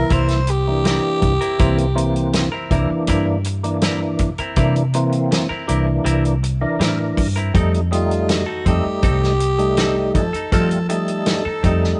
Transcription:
Already playing: tonewheel organ E3 A#3 E4, tenor saxophone A#4
0.10 fingered electric bass C2, clean electric guitar G3 C4 E4 A#4, tenor saxophone C5, kick, closed hi-hat
0.28 muted clean electric guitar stroke, snare, closed hi-hat
0.47 tenor saxophone G4, muted clean electric guitar stroke, closed hi-hat
0.67 tonewheel organ E3 A#3 D4
0.84 clean electric guitar G3 C4 E4 A#4, snare, closed hi-hat
1.03 muted clean electric guitar stroke
1.22 fingered electric bass C2, muted clean electric guitar stroke, kick, closed hi-hat
1.41 clean electric guitar C4 E4 A#4, closed hi-hat
1.59 fingered electric bass C2, tonewheel organ E3 A#3 C4, clean electric guitar G3 C4 E4 A#4, kick, closed hi-hat
1.78 muted clean electric guitar stroke, closed hi-hat
1.95 tonewheel organ E3 A#3 C4, muted clean electric guitar stroke, closed hi-hat
2.16 closed hi-hat
2.33 muted clean electric guitar stroke, snare, closed hi-hat
2.52 clean electric guitar C4 E4 A#4
2.71 fingered electric bass C2, tonewheel organ E3 A#3 D4, clean electric guitar G3 C4 E4 A#4, kick, closed hi-hat
2.90 muted clean electric guitar stroke, muted fingered electric bass stroke
3.07 fingered electric bass G2, clean electric guitar G3 C4 E4 A#4, kick, closed hi-hat
3.27 muted clean electric guitar stroke
3.44 muted clean electric guitar stroke, closed hi-hat
3.63 tonewheel organ E3 A#3 D4, closed hi-hat
3.82 clean electric guitar G3 C4 E4 A#4, snare, closed hi-hat
4.01 muted clean electric guitar stroke
4.19 fingered electric bass C3, muted clean electric guitar stroke, kick, closed hi-hat
4.38 clean electric guitar C4 E4 A#4, muted fingered electric bass stroke, closed hi-hat
4.56 fingered electric bass C3, tonewheel organ E3 A#3 D4, clean electric guitar G3 C4 E4 A#4, kick, closed hi-hat
4.76 muted clean electric guitar stroke, closed hi-hat
4.94 tonewheel organ E3 A#3 C4, muted clean electric guitar stroke, closed hi-hat
5.12 closed hi-hat
5.31 muted clean electric guitar stroke, snare, closed hi-hat
5.49 clean electric guitar C4 E4 A#4, muted fingered electric bass stroke
5.67 fingered electric bass C2, tonewheel organ E3 A#3 D4, clean electric guitar G3 C4 E4 A#4, closed hi-hat
5.87 muted clean electric guitar stroke
6.05 fingered electric bass C2, clean electric guitar G3 C4 E4 A#4, closed hi-hat
6.24 muted clean electric guitar stroke, closed hi-hat
6.43 muted clean electric guitar stroke, closed hi-hat
6.61 tonewheel organ E3 D4 A#4
6.80 fingered electric bass A2, clean electric guitar G3 C4 E4 A#4, snare, closed hi-hat
6.99 muted clean electric guitar stroke
7.17 fingered electric bass G2, muted clean electric guitar stroke, kick, open hi-hat
7.36 clean electric guitar C4 E4 A#4, closed hi-hat
7.54 fingered electric bass F2, tonewheel organ G3 A3 D#4, clean electric guitar C4 D#4 A4, kick, closed hi-hat
7.73 muted clean electric guitar stroke, closed hi-hat
7.91 tonewheel organ G3 A3 D#4, tenor saxophone F4, muted clean electric guitar stroke, closed hi-hat
8.11 closed hi-hat
8.29 tenor saxophone F#4, muted clean electric guitar stroke, snare, closed hi-hat
8.46 clean electric guitar D#4 A4
8.66 fingered electric bass F2, tonewheel organ G3 A3 D#4, clean electric guitar C4 D#4 A4, tenor saxophone G4, kick, closed hi-hat
8.85 muted clean electric guitar stroke, muted fingered electric bass stroke
9.03 fingered electric bass C2, clean electric guitar C4 D#4 A4, kick, closed hi-hat
9.21 muted clean electric guitar stroke, snare
9.40 muted clean electric guitar stroke, closed hi-hat
9.58 tonewheel organ G3 A3 D#4, closed hi-hat
9.77 clean electric guitar C4 D#4 A4, snare, closed hi-hat
9.96 muted clean electric guitar stroke
10.15 fingered electric bass F3, tenor saxophone A4, muted clean electric guitar stroke, kick, closed hi-hat
10.33 clean electric guitar D#4 A4, muted fingered electric bass stroke, closed hi-hat
10.52 fingered electric bass F3, tonewheel organ G3 A3 F4, clean electric guitar C4 D#4 A4, tenor saxophone A4, kick, closed hi-hat
10.71 muted clean electric guitar stroke, closed hi-hat
10.89 tonewheel organ G3 A3 D#4, tenor saxophone A4, muted clean electric guitar stroke, closed hi-hat
11.08 closed hi-hat
11.26 muted clean electric guitar stroke, snare, closed hi-hat
11.45 clean electric guitar D#4 A4, muted fingered electric bass stroke
11.63 fingered electric bass F2, tonewheel organ G3 A3 D#4, clean electric guitar C4 D#4 A4, kick, closed hi-hat
11.82 muted clean electric guitar stroke, snare

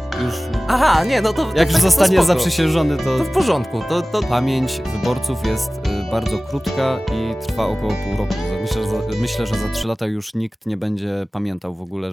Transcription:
Already playing: ukulele D4 E4 G4 C5, steel-string acoustic guitar D4, clean electric guitar D5
0.11 upright bass E2, ukulele D4 E4 G4 C5, steel-string acoustic guitar F#4, clean electric guitar D5, finger snap, shaker
0.33 ukulele D4 E4 C5
0.52 upright bass G1, ukulele D4 E4 G4 C5, clean electric guitar C5, kick, shaker
0.75 ukulele D4 E4 C5, shaker
0.93 upright bass C2, ukulele D4 E4 G4 C5, steel-string acoustic guitar G4, kick, shaker
1.34 ukulele D4 E4 G4 C5, clean electric guitar B4, shaker
1.58 upright bass C2, steel-string acoustic guitar A4
1.75 ukulele D4 E4 G4 C5, snare, shaker
2.17 upright bass D2, ukulele D4 E4 G4 C5, steel-string acoustic guitar G4, clean electric guitar C5, kick, shaker
2.38 ukulele D4 E4 C5, shaker
2.58 steel-string acoustic guitar F#4, shaker
2.79 ukulele D4 E4 C5
2.99 upright bass C2, steel-string acoustic guitar E4, clean electric guitar D5, shaker
3.20 ukulele D4 E4 C5
3.39 upright bass E2, ukulele D4 E4 G4 C5, clean electric guitar D5, snare, shaker
3.80 upright bass A1, ukulele D4 E4 G4 C5, clean electric guitar C5, shaker
4.02 ukulele D4 E4 C5, shaker
4.21 upright bass D2, ukulele E4 F#4 A4 D5, steel-string acoustic guitar F#4, kick, shaker
4.62 ukulele E4 F#4 A4 D5, clean electric guitar A4, shaker
4.85 upright bass D2, steel-string acoustic guitar G4, shaker
5.03 ukulele E4 A4 D5, snare, shaker
5.44 upright bass C2, ukulele E4 F#4 A4 D5, steel-string acoustic guitar A4, clean electric guitar B4, kick, shaker
5.67 ukulele E4 F#4 D5
5.84 upright bass D2, steel-string acoustic guitar F#4, kick, shaker
6.08 ukulele E4 F#4 D5
6.26 steel-string acoustic guitar F#4, clean electric guitar D5, kick, shaker
6.48 ukulele E4 F#4 D5, shaker
6.66 upright bass F#2, ukulele E4 F#4 A4 D5, steel-string acoustic guitar A4, clean electric guitar D5, snare, shaker
7.07 upright bass D2, ukulele E4 F#4 A4 D5, clean electric guitar B4, kick, shaker
7.30 ukulele E4 F#4 D5
7.48 upright bass G1, ukulele D4 G4 B4 D5, steel-string acoustic guitar B4, kick, shaker
7.89 ukulele D4 G4 B4 D5, steel-string acoustic guitar G4, clean electric guitar A4, shaker
8.12 upright bass G1
8.30 ukulele D4 G4 B4 D5, steel-string acoustic guitar A4, snare, shaker
8.70 upright bass A1, ukulele D4 G4 B4 D5, clean electric guitar B4, kick, shaker
8.93 ukulele D4 G4 D5, shaker
9.12 steel-string acoustic guitar B4, shaker
9.34 ukulele D4 G4 D5
9.53 upright bass G1, steel-string acoustic guitar E4, clean electric guitar D5, shaker
9.75 ukulele D4 G4 D5

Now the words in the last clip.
Już, Aha, nie, no to. jak to, już to zostanie spoko. zaprzysiężony, to, To w porządku. To, to, pamięć wyborców jest y, bardzo krótka i trwa około pół roku. Myślę, że za, myślę, że za trzy lata już nikt nie będzie pamiętał w ogóle,